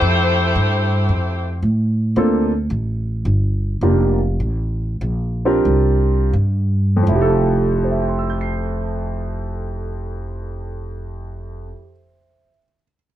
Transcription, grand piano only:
2.17 2.51 A#3 medium
2.17 2.50 C4 medium
2.17 2.51 D4 medium
2.17 2.51 F4 medium
2.17 2.51 A4 medium
3.82 4.18 A#3 medium
3.82 4.18 D4 medium
3.82 4.18 F4 medium
3.82 4.19 G4 medium
3.82 4.19 A#4 medium
5.45 6.30 C4 medium
5.45 6.30 D4 medium
5.45 6.30 F4 medium
5.45 6.31 G4 medium
5.45 6.31 A#4 medium
6.96 11.65 F2 medium
7.03 11.72 F3 medium
7.09 11.78 E4 medium
7.15 11.84 G4 medium
7.22 11.90 A4 medium
7.84 12.49 C5 soft
7.91 12.56 E5 soft
8.00 12.64 G5 soft
8.09 12.73 C6 soft
8.19 12.84 E6 soft
8.30 12.94 G6 soft
8.41 13.06 C7 soft

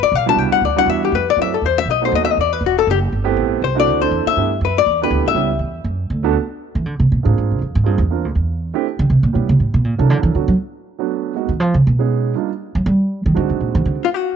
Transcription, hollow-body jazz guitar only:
0.03 0.15 D5 loud
0.15 0.28 F5 loud
0.29 0.38 A5 loud
0.38 0.52 G5 medium
0.52 0.62 F#5 loud
0.65 0.78 D5 medium
0.78 0.88 F#5 loud
0.90 1.02 E5 loud
1.05 1.14 G4 medium
1.15 1.27 B4 medium
1.30 1.39 D5 loud
1.42 1.53 E5 loud
1.54 1.63 A4 medium
1.66 1.78 C5 medium
1.78 1.88 E5 loud
1.91 2.03 D#5 medium
2.05 2.14 C5 medium
2.15 2.22 D#5 medium
2.25 2.32 E5 loud
2.32 2.38 D#5 medium
2.41 2.53 D5 medium
2.53 2.62 B4 medium
2.66 2.78 F#4 medium
2.79 2.88 A4 loud
2.91 2.98 G4 medium
3.64 3.77 C5 medium
3.80 4.01 D5 loud
4.02 4.24 C5 medium
4.27 4.60 E5 loud
4.65 4.77 B4 medium
4.78 5.00 D5 loud
5.03 5.25 B4 medium
5.28 5.60 E5 loud
14.05 14.08 F4 medium
14.14 14.36 F#4 medium

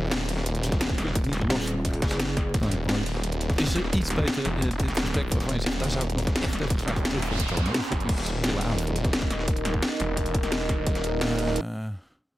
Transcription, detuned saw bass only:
0.00 0.10 D#1 loud
0.11 1.49 D#1 medium
2.54 2.87 D#1 medium
2.89 4.26 D#1 loud
4.45 5.30 E1 loud
5.32 5.65 D#1 loud
5.66 7.04 D#1 medium
7.05 7.56 D#1 loud
7.92 8.08 F#1 loud
8.09 8.42 D#1 medium
8.44 9.81 D#1 medium
10.00 10.60 E1 loud
10.60 10.85 D#1 loud
10.87 11.20 D#1 loud
11.21 11.61 D#1 medium

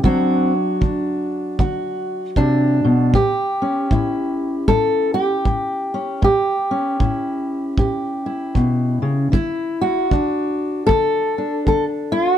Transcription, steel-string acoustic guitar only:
0.03 0.75 D3 medium
0.03 3.10 F#3 soft
0.03 0.52 C4 soft
0.03 0.81 D4 soft
0.03 1.59 F#4 medium
0.81 1.53 D3 medium
0.81 2.35 D4 soft
1.59 2.31 D3 medium
1.59 3.14 F#4 soft
2.37 2.84 C3 medium
2.37 3.14 D4 medium
2.84 3.14 B2 medium
3.14 3.85 A2 medium
3.14 4.68 G4 medium
3.62 5.93 C#4 soft
3.91 4.63 A2 medium
3.91 6.21 E4 soft
4.68 5.40 A2 medium
4.68 5.14 A4 loud
5.14 6.23 G4 medium
5.45 6.17 A2 medium
5.94 6.20 C#4 soft
6.22 6.94 A2 medium
6.22 7.78 G4 medium
6.71 9.30 C#4 soft
7.00 7.72 A2 medium
7.00 8.25 E4 soft
7.78 8.50 A2 medium
7.78 9.30 G4 soft
8.26 9.30 E4 soft
8.55 9.02 B2 medium
9.02 9.31 C#3 medium
9.32 10.04 D3 medium
9.32 10.11 E4 medium
9.81 10.86 F#4 medium
10.11 10.83 D3 medium
10.11 11.37 D4 soft
10.87 11.61 D3 medium
10.87 11.65 A4 loud
11.38 12.37 D4 soft
11.67 12.37 D3 medium
11.67 11.84 A4 medium
12.12 12.32 F4 medium
12.32 12.37 F#4 medium

